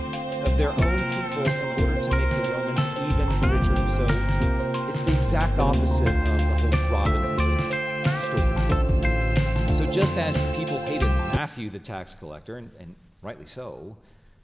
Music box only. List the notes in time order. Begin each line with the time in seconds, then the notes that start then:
0.13 F5
0.31 C5
0.64 A5
0.78 C5
1.11 G5
1.45 C5
1.64 A#5
1.96 C5
2.10 C6
2.43 C5
2.76 G5
2.96 C5
3.28 A#5
3.42 C5
3.75 G5
4.08 C5
4.27 A#5
4.60 C5
4.74 C6
5.06 C5
5.40 G5
5.59 C5
5.91 A#5
6.06 C5
6.39 F5
6.72 C5
6.91 A5
7.24 C5
7.38 C6
7.70 C5
8.03 F5
8.23 C5
8.56 A5
8.71 C5
9.04 F5
9.36 C5
9.55 A5
9.88 C5
10.02 C6
10.34 C5
10.68 F5
10.87 C5
11.19 A5
11.33 C5